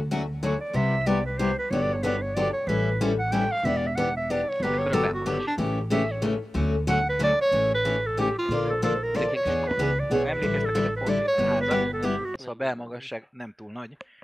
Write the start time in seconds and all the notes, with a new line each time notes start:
Already playing: D2
0.11 D3 F#3 A3 C#4 F#4
0.43 D3 F#3 A3 C#4 F#4 C#5
0.61 D5
0.73 C2 C3 G3 B3 E4 G4 E5
1.06 C3 G3 B3 E4 G4 D5
1.26 B4
1.38 C3 G3 B3 E4 G4 C5
1.59 B4
1.70 G1 D3 F#3 B3 D4 G4 C#5
1.82 D5
1.93 C#5
2.03 D3 F#3 B3 D4 G4 B4
2.22 C#5
2.35 D3 F#3 B3 D4 G4 D5
2.53 C#5
2.67 A1 E3 G3 C#4 E4 A4 B4
3.01 E3 G3 C#4 E4 A4
3.19 F#5
3.32 E3 G3 C#4 E4 A4 G5
3.52 F5
3.63 E1 E3 B3 D4 G4 E5
3.77 D5
3.87 E5
3.96 E3 B3 D4 G4 F#5
4.17 E5
4.30 E3 B3 D4 G4 D5
4.49 C#5
4.60 G1 D3 F#3 B3 D4 B4
4.64 G4
4.79 C#5
4.93 D3 F#3 B3 D4 G4 A4
5.14 F#4
5.26 D3 F#3 B3 D4 G4
5.47 D4
5.58 A1 C#3 E3 A3 C#4 G4
5.90 C#3 E3 A3 C#4 G4 E5
6.11 C#5
6.22 C#3 E3 A3 C#4 G4
6.54 D2 D3 F#3 A3 C#4 F#4
6.87 D3 F#3 A3 C#4 F#4 F#5
7.09 B4
7.19 D3 F#3 A3 C#4 F#4
7.24 D5
7.41 C#5
7.51 A1 C#3 E3 A3 C#4 G4
7.75 B4
7.85 C#3 E3 A3 C#4 G4
8.06 A4
8.17 C#3 E3 A3 C#4 G4
8.38 F4
8.49 A#1 D3 F3 A#3 D4 A4
8.70 A4
8.82 D3 F3 A#3 D4 A4
9.03 A#4
9.14 D3 F3 A#3 D4 A4 D5
9.36 C#5
9.45 E2 E3 B3 D4 G#4
9.68 B4
9.77 C#2 E3 B3 D4 G#4
10.00 D5
10.10 B1 E3 B3 D4 G#4
10.14 C#5
10.32 B4
10.42 A1 D3 G3 D4 E4 A4
10.66 A4
10.75 D3 G3 D4 E4 A4
10.96 B4
11.06 D3 G3 D4 E4 A4 D5
11.28 C#5
11.38 G1 G3 B3 E4 G4
11.61 B4
11.71 G3 B3 E4 G4
11.94 A4
12.02 G3 B3 E4 G4
12.25 F#4